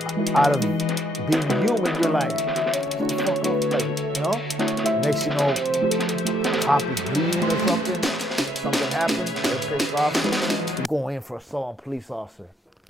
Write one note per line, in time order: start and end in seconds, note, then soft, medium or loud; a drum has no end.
0.00 2.00 E3 medium
0.00 0.15 G#3 medium
0.00 0.15 D#4 medium
0.00 0.16 E4 medium
0.00 0.16 F#4 medium
0.00 4.81 F#4 medium
0.00 1.99 G#4 medium
0.00 0.17 B4 medium
0.00 1.99 B4 medium
0.00 2.00 D#5 medium
0.00 closed hi-hat soft
0.09 closed hi-hat medium
0.17 0.59 G#3 medium
0.17 0.59 D#4 medium
0.17 0.60 E4 medium
0.17 0.60 F#4 medium
0.17 0.61 B4 medium
0.26 closed hi-hat medium
0.36 snare soft
0.36 closed hi-hat soft
0.44 closed hi-hat medium
0.54 closed hi-hat soft
0.60 1.47 G#3 medium
0.60 1.48 D#4 medium
0.60 1.48 E4 medium
0.60 1.48 F#4 medium
0.60 1.49 B4 medium
0.60 closed hi-hat medium
0.80 closed hi-hat medium
0.89 snare soft
0.89 closed hi-hat soft
0.97 closed hi-hat medium
1.15 closed hi-hat medium
1.32 snare loud
1.32 closed hi-hat medium
1.42 closed hi-hat soft
1.49 1.56 G#3 loud
1.49 1.57 D#4 medium
1.49 1.57 E4 medium
1.49 1.57 F#4 medium
1.49 1.57 B4 loud
1.49 snare loud
1.49 closed hi-hat medium
1.58 2.00 G#3 medium
1.58 2.00 D#4 medium
1.58 2.01 E4 medium
1.58 2.01 F#4 medium
1.58 2.02 B4 medium
1.68 closed hi-hat medium
1.77 closed hi-hat soft
1.85 snare medium
1.85 closed hi-hat medium
1.95 snare soft
1.95 closed hi-hat soft
2.01 4.83 D3 medium
2.01 2.97 A3 medium
2.01 2.98 D4 medium
2.01 2.98 E4 medium
2.01 2.99 F#4 medium
2.01 7.64 A4 medium
2.01 4.83 C#5 medium
2.01 2.99 C#5 medium
2.01 7.64 E5 medium
2.01 2.75 E5 loud
2.01 closed hi-hat medium
2.21 closed hi-hat medium
2.30 closed hi-hat soft
2.38 closed hi-hat medium
2.47 snare soft
2.56 snare soft
2.56 closed hi-hat medium
2.66 snare soft
2.74 3.46 C#5 loud
2.74 closed hi-hat medium
2.83 closed hi-hat soft
2.91 closed hi-hat medium
2.99 3.42 A3 medium
2.99 3.42 D4 medium
2.99 3.42 E4 medium
2.99 3.43 F#4 medium
2.99 3.43 C#5 medium
3.09 closed hi-hat medium
3.18 snare soft
3.18 closed hi-hat soft
3.27 closed hi-hat medium
3.36 closed hi-hat soft
3.43 4.30 A3 medium
3.43 4.30 D4 medium
3.43 4.30 E4 medium
3.43 4.31 F#4 medium
3.43 3.81 B4 medium
3.43 4.31 C#5 medium
3.43 closed hi-hat medium
3.61 closed hi-hat medium
3.71 snare soft
3.71 closed hi-hat soft
3.79 4.15 A4 medium
3.79 closed hi-hat medium
3.97 closed hi-hat medium
4.15 closed hi-hat medium
4.25 closed hi-hat soft
4.32 closed hi-hat medium
4.32 open hi-hat medium
4.50 closed hi-hat medium
4.59 4.82 A3 medium
4.59 4.83 D4 medium
4.59 4.83 E4 medium
4.59 4.84 F#4 medium
4.59 4.84 C#5 loud
4.59 snare soft
4.59 closed hi-hat soft
4.68 closed hi-hat medium
4.77 snare soft
4.77 closed hi-hat soft
4.84 7.65 F3 medium
4.84 5.80 A3 medium
4.84 5.80 E4 medium
4.84 5.81 F4 medium
4.84 7.65 G4 medium
4.84 5.81 G4 medium
4.84 7.65 C5 medium
4.84 5.81 C5 medium
4.84 5.57 E5 loud
4.84 closed hi-hat medium
4.84 riser medium
5.03 closed hi-hat medium
5.13 closed hi-hat soft
5.21 closed hi-hat medium
5.30 snare soft
5.39 snare soft
5.39 closed hi-hat medium
5.47 snare soft
5.55 5.92 C5 loud
5.55 closed hi-hat medium
5.66 closed hi-hat soft
5.74 closed hi-hat medium
5.81 6.24 A3 medium
5.81 6.24 E4 medium
5.81 6.24 F4 medium
5.81 6.25 G4 medium
5.81 6.25 C5 medium
5.90 6.07 A4 medium
5.90 closed hi-hat medium
5.99 snare soft
5.99 closed hi-hat soft
6.08 7.46 A4 loud
6.08 closed hi-hat medium
6.18 closed hi-hat soft
6.25 7.12 A3 medium
6.25 7.12 E4 medium
6.25 7.13 F4 medium
6.25 7.13 G4 medium
6.25 7.14 C5 medium
6.25 closed hi-hat medium
6.44 snare loud
6.44 closed hi-hat medium
6.53 snare loud
6.53 closed hi-hat soft
6.53 closed hi-hat medium
6.61 closed hi-hat medium
6.79 closed hi-hat medium
6.97 closed hi-hat loud
6.97 closed hi-hat medium
7.06 closed hi-hat soft
7.15 closed hi-hat medium
7.15 open hi-hat medium
7.33 closed hi-hat medium
7.41 7.65 A3 medium
7.41 7.66 E4 medium
7.41 7.66 F4 medium
7.41 7.66 G4 medium
7.41 7.66 C5 loud
7.41 closed hi-hat soft
7.50 closed hi-hat medium
7.60 closed hi-hat soft
7.66 8.19 A1 medium
7.66 8.62 A3 medium
7.66 8.63 C#4 medium
7.66 10.86 G#4 medium
7.66 10.86 B4 medium
7.66 8.64 B4 loud
7.66 10.30 C#5 medium
7.66 10.30 E5 medium
7.66 snare soft
7.66 closed hi-hat medium
7.66 riser medium
7.85 closed hi-hat medium
7.95 closed hi-hat soft
8.03 snare soft
8.03 snare loud
8.03 closed hi-hat medium
8.12 snare soft
8.19 8.75 E1 loud
8.19 snare soft
8.19 closed hi-hat medium
8.30 snare soft
8.38 9.10 C#4 loud
8.38 snare soft
8.38 closed hi-hat medium
8.48 closed hi-hat soft
8.56 closed hi-hat medium
8.64 9.06 A3 medium
8.64 9.06 C#4 medium
8.64 9.07 E4 medium
8.64 9.07 G#4 medium
8.64 9.08 B4 medium
8.73 8.99 A1 medium
8.73 snare loud
8.73 snare soft
8.73 closed hi-hat medium
8.83 snare soft
8.83 closed hi-hat soft
8.91 closed hi-hat medium
9.00 9.25 C#2 loud
9.00 closed hi-hat soft
9.07 9.94 A3 medium
9.07 9.43 B3 loud
9.07 9.95 C#4 medium
9.07 9.95 E4 medium
9.07 9.96 G#4 medium
9.07 9.96 B4 medium
9.07 snare soft
9.07 closed hi-hat medium
9.26 closed hi-hat medium
9.36 snare soft
9.36 closed hi-hat soft
9.44 9.77 A3 medium
9.44 snare loud
9.44 snare medium
9.44 closed hi-hat medium
9.62 9.96 E1 loud
9.62 closed hi-hat medium
9.79 snare medium
9.79 closed hi-hat medium
9.89 closed hi-hat soft
9.97 closed hi-hat medium
9.97 open hi-hat medium
10.14 10.49 E1 medium
10.14 snare medium
10.14 snare loud
10.14 closed hi-hat medium
10.23 10.47 G#3 loud
10.23 10.48 D#4 medium
10.23 10.48 E4 medium
10.23 10.48 F#4 medium
10.23 10.49 B4 loud
10.23 snare medium
10.23 closed hi-hat soft
10.32 10.86 D#5 medium
10.32 10.86 F#5 medium
10.32 snare loud
10.32 closed hi-hat medium
10.42 snare loud
10.42 closed hi-hat medium
10.42 closed hi-hat soft
10.48 10.86 E1 loud
10.48 10.86 G#3 medium
10.48 10.86 E4 medium
10.48 10.86 E4 loud
10.48 10.86 F#4 medium
10.48 10.86 B4 loud
10.48 10.86 D#5 medium
10.48 snare medium
10.48 closed hi-hat medium
10.67 closed hi-hat medium
10.77 closed hi-hat soft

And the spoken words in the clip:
out of being human, you're like, get the fuck off, like you know. Next, you know, cop is bleeding or something. Something happened. They're pissed off. You're going in for assault on police officer.